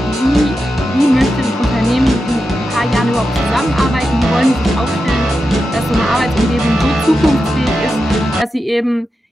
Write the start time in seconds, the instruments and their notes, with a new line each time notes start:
Already playing: picked electric bass B1, distorted electric guitar F#3 B3
0.13 distorted electric guitar B3, closed hi-hat
0.25 picked electric bass B1
0.35 distorted electric guitar F#3, kick, snare
0.56 picked electric bass B1, distorted electric guitar F#3, closed hi-hat
0.78 picked electric bass F#2, distorted electric guitar B3, kick
0.99 distorted electric guitar D4, closed hi-hat
1.12 picked electric bass B1
1.21 distorted electric guitar F#3, kick, snare
1.43 picked electric bass G#2, distorted electric guitar D4, closed hi-hat
1.64 picked electric bass B1, distorted electric guitar F#3, kick
1.84 distorted electric guitar B3, closed hi-hat
1.97 picked electric bass B1
2.07 distorted electric guitar F#3, kick, snare
2.28 picked electric bass G#1, distorted electric guitar F#3, closed hi-hat
2.50 picked electric bass G#1, distorted electric guitar B3, kick
2.70 distorted electric guitar D4, closed hi-hat
2.82 picked electric bass B2
2.92 distorted electric guitar F#3, kick, snare
3.14 picked electric bass B1, distorted electric guitar D4, snare, closed hi-hat
3.36 picked electric bass C#2, overdriven electric guitar C#3 E3 A3, distorted electric guitar E3, kick
3.57 overdriven electric guitar C#3 E3, distorted electric guitar B3, closed hi-hat
3.67 picked electric bass C#2
3.78 overdriven electric guitar C#3 E3, distorted electric guitar E3, kick, snare
4.00 picked electric bass C#2, overdriven electric guitar C#3 E3, distorted electric guitar E3, closed hi-hat
4.22 picked electric bass E2, overdriven electric guitar C#3 E3 A3, distorted electric guitar B3, kick
4.43 overdriven electric guitar C#3 E3, distorted electric guitar C#4, closed hi-hat
4.55 picked electric bass C#2
4.65 overdriven electric guitar C#3 E3, distorted electric guitar E3, kick, snare
4.87 picked electric bass F#2, overdriven electric guitar C#3 E3, distorted electric guitar C#4, snare, closed hi-hat
5.08 picked electric bass C#2, overdriven electric guitar C#3 E3 A3, distorted electric guitar E3, kick
5.29 overdriven electric guitar C#3 E3, distorted electric guitar B3, closed hi-hat
5.42 picked electric bass C#2
5.51 overdriven electric guitar C#3 E3, distorted electric guitar E3, kick, snare
5.72 picked electric bass F#1, overdriven electric guitar C#3 E3, distorted electric guitar E3, closed hi-hat
5.94 picked electric bass F#1, overdriven electric guitar C#3 E3 A3, distorted electric guitar B3, kick
6.15 overdriven electric guitar C#3 E3, distorted electric guitar C#4, closed hi-hat
6.28 picked electric bass C#2
6.37 overdriven electric guitar C#3 E3, distorted electric guitar E3, kick, snare
6.59 picked electric bass D2, overdriven electric guitar D3 A3 D4, distorted electric guitar E3, snare, closed hi-hat
6.80 picked electric bass D2, overdriven electric guitar D3 A3 D4, distorted electric guitar E3, kick
7.02 overdriven electric guitar D3 A3, distorted electric guitar A3, closed hi-hat
7.13 picked electric bass D2, snare
7.23 overdriven electric guitar D3 A3, distorted electric guitar E3, kick, snare
7.45 picked electric bass D2, overdriven electric guitar D3 A3, distorted electric guitar A3, closed hi-hat
7.67 picked electric bass A1, overdriven electric guitar D3 A3 D4, distorted electric guitar D4, kick
7.88 overdriven electric guitar D3 A3, distorted electric guitar F#4, closed hi-hat
8.00 picked electric bass D2
8.10 overdriven electric guitar D3 A3, distorted electric guitar A3, kick, snare
8.33 overdriven electric guitar F#2 C#3 F#3, picked electric bass F#2, distorted electric guitar E3, snare, closed hi-hat